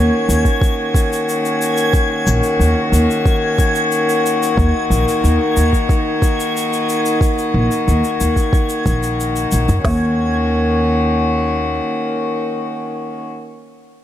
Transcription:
Already playing: string quartet D#3 A#3 C#4 F#4, synth texture G#6
0.29 upright bass D#2, shaker
0.45 kick, shaker
0.62 kick, shaker
0.94 kick, shaker
1.13 shaker
1.29 shaker
1.45 shaker
1.62 shaker
1.77 shaker
1.93 kick, shaker
2.27 upright bass A#1, shaker
2.43 shaker
2.59 upright bass D#2, shaker
2.92 upright bass D#2, shaker
3.11 shaker
3.26 kick, shaker
3.59 kick, shaker
3.75 shaker
3.92 shaker
4.09 shaker
4.26 shaker
4.43 shaker
4.57 upright bass D#2, string quartet D#4, kick, shaker
4.90 upright bass A#1, shaker
5.08 shaker
5.24 upright bass D#2, shaker
5.57 upright bass D#2, shaker
5.73 kick, shaker
5.89 kick, shaker
6.22 kick, shaker
6.40 shaker
6.57 shaker
6.73 shaker
6.89 shaker
7.06 shaker
7.21 kick, shaker
7.38 shaker
7.54 upright bass A#1
7.71 shaker
7.88 upright bass D#2, shaker
8.04 shaker
8.21 upright bass D#2, shaker
8.36 kick, shaker
8.53 kick, shaker
8.69 shaker
8.86 upright bass A#1, kick, shaker
9.03 shaker
9.20 shaker
9.36 shaker
9.52 upright bass A#1, shaker
9.69 upright bass F#2, shaker
9.84 upright bass D#2, string quartet D#3 A#3 C#4 F#4, kick, snare, open hi-hat

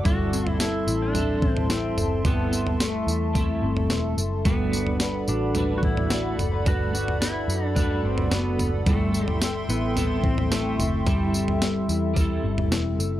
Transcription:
Already playing: clean electric guitar F#4 D5
0.04 picked electric bass G1, clean electric guitar G3 C4 A4, pedal steel guitar F#4, analog synth pad A4 E5 A5 C6, kick, floor tom, tambourine
0.08 clean electric guitar E4 A4
0.33 clean electric guitar C4, tambourine
0.47 pedal steel guitar E4, floor tom
0.60 pedal steel guitar E4, clean electric guitar A4, snare, tambourine
0.87 picked electric bass A1, clean electric guitar E4, tambourine
1.02 pedal steel guitar D4
1.13 clean electric guitar G3 C4 A4, floor tom, tambourine
1.18 clean electric guitar E4 A4
1.42 picked electric bass A1, clean electric guitar C4, kick
1.50 pedal steel guitar C4
1.57 floor tom
1.69 pedal steel guitar C4, clean electric guitar E4, snare, tambourine
1.97 picked electric bass F#1, clean electric guitar A4, floor tom, tambourine
2.24 picked electric bass G1, clean electric guitar G3 C4 E4 A4, pedal steel guitar B3, kick, floor tom, tambourine
2.51 clean electric guitar C4 E4 A4, tambourine
2.56 clean electric guitar C4
2.67 floor tom
2.80 pedal steel guitar A3, clean electric guitar A4, snare, tambourine
3.07 picked electric bass E2, clean electric guitar E4, tambourine
3.33 clean electric guitar G3 C4 E4 A4, kick, floor tom, tambourine
3.40 clean electric guitar A4
3.62 picked electric bass G1, clean electric guitar C4
3.77 floor tom
3.90 picked electric bass E1, clean electric guitar E4, snare, tambourine
4.18 picked electric bass F#1, clean electric guitar A4, tambourine
4.45 picked electric bass G1, clean electric guitar G3 A3 D4 F#4 B4, pedal steel guitar B3, analog synth pad D5 F#5 B5, kick, floor tom, tambourine
4.72 clean electric guitar D4 F#4 B4, tambourine
4.87 floor tom
5.00 clean electric guitar B4, snare, tambourine
5.28 picked electric bass A1, pedal steel guitar D4, clean electric guitar F#4, tambourine
5.55 clean electric guitar G3 A3 D4 F#4 B4, floor tom, tambourine
5.78 pedal steel guitar F#4
5.83 picked electric bass A1, clean electric guitar D4, pedal steel guitar E4, kick
5.97 floor tom
6.10 clean electric guitar A3 D4 F#4, snare, tambourine
6.15 clean electric guitar B4
6.38 picked electric bass F#1, clean electric guitar A4, floor tom, tambourine
6.52 clean electric guitar B4
6.65 picked electric bass G1, clean electric guitar G3 A3 D4 F#4 B4, pedal steel guitar F#4, kick, floor tom, tambourine
6.93 clean electric guitar D4 F#4 B4, pedal steel guitar F#4, tambourine
6.98 clean electric guitar D4
7.08 floor tom
7.20 pedal steel guitar E4, clean electric guitar B4, snare, tambourine
7.48 picked electric bass F#2, clean electric guitar F#4, tambourine
7.66 pedal steel guitar D4
7.75 clean electric guitar G3 A3 D4 B4, pedal steel guitar D4, kick, floor tom, tambourine
7.80 clean electric guitar F#4 B4
8.04 picked electric bass G1, pedal steel guitar C4, clean electric guitar D4
8.18 floor tom
8.31 picked electric bass F#1, pedal steel guitar B3, clean electric guitar F#4, snare, tambourine
8.59 picked electric bass F#1, clean electric guitar B4, floor tom, tambourine
8.86 picked electric bass G1, clean electric guitar G3 C4 E4 A4, pedal steel guitar A3, analog synth pad E5 G5 C6, kick, floor tom, tambourine
9.13 clean electric guitar E4 A4, tambourine
9.17 clean electric guitar C4
9.28 floor tom
9.41 clean electric guitar A4, snare, tambourine
9.69 picked electric bass A1, pedal steel guitar B3, clean electric guitar E4, tambourine
9.95 clean electric guitar G3 C4 E4 A4, floor tom, tambourine
10.23 picked electric bass A1, pedal steel guitar C4, clean electric guitar C4, kick
10.38 floor tom
10.51 clean electric guitar G3 C4 E4, pedal steel guitar A3, snare, tambourine
10.55 clean electric guitar A4
10.79 picked electric bass F#1, clean electric guitar A4, floor tom, tambourine
11.06 picked electric bass G1, clean electric guitar G3 C4 E4 A4, pedal steel guitar G3, kick, floor tom, tambourine
11.32 clean electric guitar C4 E4 A4, tambourine
11.37 clean electric guitar C4
11.48 floor tom
11.61 clean electric guitar A4, snare, tambourine
11.89 picked electric bass E2, clean electric guitar E4, tambourine
12.14 clean electric guitar G3 C4 A4, kick, floor tom, tambourine
12.19 clean electric guitar E4 A4
12.43 picked electric bass G1, clean electric guitar C4
12.58 floor tom
12.71 picked electric bass E1, clean electric guitar E4, snare, tambourine
12.99 picked electric bass F#1, clean electric guitar A4, tambourine

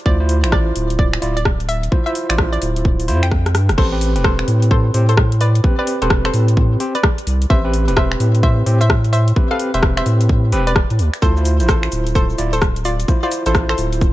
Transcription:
0.06 sub bass D2, tine electric piano E4 F4 C5, synth pluck D5, kick
0.20 tine electric piano E4 F4 C5
0.29 open hi-hat
0.43 sub bass A1, tine electric piano E4 F4 C5, finger snap, closed hi-hat
0.52 synth pluck D5, kick, cross-stick
0.76 sub bass D1, open hi-hat
0.90 closed hi-hat
0.99 synth pluck D5, kick
1.13 finger snap
1.22 sub bass D1, tine electric piano E4 F4 D5, open hi-hat
1.37 synth pluck D5, closed hi-hat
1.45 kick, cross-stick
1.60 closed hi-hat
1.69 synth pluck E5, open hi-hat
1.83 closed hi-hat
1.92 tine electric piano E4 F4 C5, kick
2.06 tine electric piano E4 F4 C5, synth pluck E5, closed hi-hat
2.15 open hi-hat
2.29 sub bass A1, tine electric piano E4 F4 C5, synth pluck D5, finger snap, closed hi-hat
2.38 kick, cross-stick
2.53 synth pluck D5, closed hi-hat
2.62 sub bass D1, open hi-hat
2.76 closed hi-hat
2.85 kick
3.00 open hi-hat
3.08 sub bass F2, tine electric piano E4 F4 C5, open hi-hat
3.23 synth pluck G5, finger snap, closed hi-hat
3.32 kick, cross-stick
3.46 cross-stick, closed hi-hat
3.55 sub bass G2, cross-stick, open hi-hat
3.69 sub bass D1, cross-stick, closed hi-hat
3.78 sub bass A1, tine electric piano C4 G4 B4, synth pluck A4 C5, kick, crash
3.92 tine electric piano C4 G4 B4
4.01 open hi-hat
4.16 sub bass E1, tine electric piano C4 G4 B4, closed hi-hat
4.24 synth pluck A4 C5, kick, cross-stick
4.39 finger snap
4.48 sub bass A2, open hi-hat
4.62 closed hi-hat
4.71 synth pluck A4 C5, kick
4.94 sub bass A2, tine electric piano C4 G4 C5, open hi-hat
5.09 synth pluck A4 C5, closed hi-hat
5.17 kick, cross-stick
5.32 closed hi-hat
5.41 synth pluck B4 D5, open hi-hat
5.55 closed hi-hat
5.64 tine electric piano C4 G4 B4, kick
5.78 tine electric piano C4 G4 B4, synth pluck B4 D5
5.87 open hi-hat
6.02 sub bass E1, tine electric piano C4 G4 B4, synth pluck A4 C5, closed hi-hat
6.10 kick, cross-stick
6.25 synth pluck A4 C5, finger snap
6.34 sub bass A2, open hi-hat
6.48 closed hi-hat
6.57 kick
6.80 tine electric piano C4 G4 C5, open hi-hat
6.95 synth pluck B4 D5, closed hi-hat
7.04 kick, cross-stick
7.18 closed hi-hat
7.27 sub bass C2, open hi-hat
7.42 closed hi-hat
7.50 sub bass A1, tine electric piano C4 G4 B4, synth pluck C5 E5, kick
7.65 tine electric piano C4 G4 B4
7.74 open hi-hat
7.88 sub bass E1, tine electric piano C4 G4 B4, closed hi-hat
7.96 synth pluck C5 E5, kick, cross-stick
8.12 finger snap
8.20 sub bass A2, open hi-hat
8.35 closed hi-hat
8.43 synth pluck C5 E5, kick
8.66 sub bass A2, tine electric piano C4 G4 C5, open hi-hat
8.81 synth pluck C5 E5, closed hi-hat
8.90 kick, cross-stick
9.04 closed hi-hat
9.13 synth pluck C5 E5, open hi-hat
9.28 closed hi-hat
9.36 tine electric piano C4 G4 B4, kick
9.51 tine electric piano C4 G4 B4, synth pluck A4 F5
9.59 open hi-hat
9.74 sub bass E1, tine electric piano C4 G4 B4, synth pluck C5 E5, closed hi-hat
9.83 kick, cross-stick
9.97 synth pluck C5 E5, finger snap, closed hi-hat
10.06 sub bass A2, open hi-hat
10.21 closed hi-hat
10.29 kick
10.52 sub bass E1, tine electric piano C4 G4 B4, open hi-hat
10.67 synth pluck B4 D5, closed hi-hat
10.76 kick, cross-stick
10.90 sub bass A2, closed hi-hat
10.99 sub bass D2, open hi-hat
11.14 finger snap, closed hi-hat
11.22 sub bass D2, tine electric piano E4 F4 C5, synth pluck A4 C5, kick, shaker
11.37 tine electric piano E4 F4 C5, shaker
11.45 open hi-hat, shaker
11.60 sub bass A1, tine electric piano E4 F4 C5, closed hi-hat, shaker
11.69 synth pluck A4 C5, kick, cross-stick, shaker
11.83 finger snap, shaker
11.92 sub bass D1, open hi-hat, shaker
12.07 closed hi-hat, shaker
12.15 synth pluck A4 C5, kick, shaker
12.30 shaker
12.38 sub bass D1, tine electric piano E4 F4 D5, open hi-hat, shaker
12.53 synth pluck A4 C5, closed hi-hat, shaker
12.62 kick, cross-stick, shaker
12.76 closed hi-hat, shaker
12.85 synth pluck F4 D5, open hi-hat, shaker
13.00 closed hi-hat, shaker
13.08 tine electric piano E4 F4 C5, kick, shaker
13.23 tine electric piano E4 F4 C5, synth pluck F4 D5, shaker
13.32 open hi-hat, shaker
13.46 sub bass A1, tine electric piano E4 F4 C5, synth pluck A4 C5, closed hi-hat, shaker
13.55 kick, cross-stick, shaker
13.69 synth pluck A4 C5, finger snap, shaker
13.78 sub bass D1, open hi-hat, shaker
13.93 closed hi-hat, shaker
14.01 kick, shaker

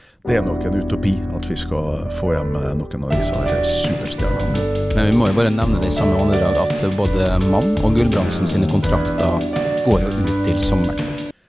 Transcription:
0.25 fretless electric bass E1, grand piano G3 B3 D4 E4 F#4
2.05 grand piano D5
2.26 grand piano B4
2.41 grand piano A4
2.62 grand piano G4
3.10 fretless electric bass E1, grand piano E3 G3 D4 G4 E5, kick, closed hi-hat
3.34 closed hi-hat
3.46 grand piano F#4 D5, closed hi-hat
3.69 closed hi-hat
3.84 snare, closed hi-hat
4.06 closed hi-hat
4.18 fretless electric bass G1, grand piano F#3 G3 D4 B4, kick, closed hi-hat
4.40 closed hi-hat
4.54 grand piano D4 A4, closed hi-hat
4.75 closed hi-hat
4.90 kick, closed hi-hat
5.11 grand piano B3 G4, closed hi-hat
5.25 snare, closed hi-hat
5.46 closed hi-hat
5.61 fretless electric bass D2, grand piano F#3 A3 D4, kick, closed hi-hat
5.82 closed hi-hat
5.96 fretless electric bass D2, grand piano A4 E5, closed hi-hat
6.19 closed hi-hat
6.32 grand piano F#4 D5, closed hi-hat
6.55 closed hi-hat
6.70 snare, closed hi-hat
6.92 closed hi-hat
7.04 fretless electric bass B1, grand piano D4 B4, kick, closed hi-hat
7.26 kick, closed hi-hat
7.41 grand piano D4 A4, closed hi-hat
7.62 closed hi-hat
7.77 fretless electric bass D2, kick, closed hi-hat
7.97 grand piano C4 G4, closed hi-hat
8.12 fretless electric bass F2, grand piano G3 G#3 D#4, snare, closed hi-hat
8.32 closed hi-hat
8.48 fretless electric bass D#2, closed hi-hat
8.69 closed hi-hat
8.83 fretless electric bass E2, grand piano D4 B4, kick, closed hi-hat
9.05 closed hi-hat
9.18 grand piano G3 D4 F#4 G4 E5, closed hi-hat
9.41 closed hi-hat
9.53 grand piano F#4 D5, snare, closed hi-hat
9.77 closed hi-hat
9.91 fretless electric bass G2, kick, closed hi-hat
10.11 closed hi-hat
10.24 grand piano D4 B4, closed hi-hat
10.47 closed hi-hat
10.60 grand piano D4 B4, kick, closed hi-hat
10.84 closed hi-hat
10.98 snare, closed hi-hat
11.18 closed hi-hat

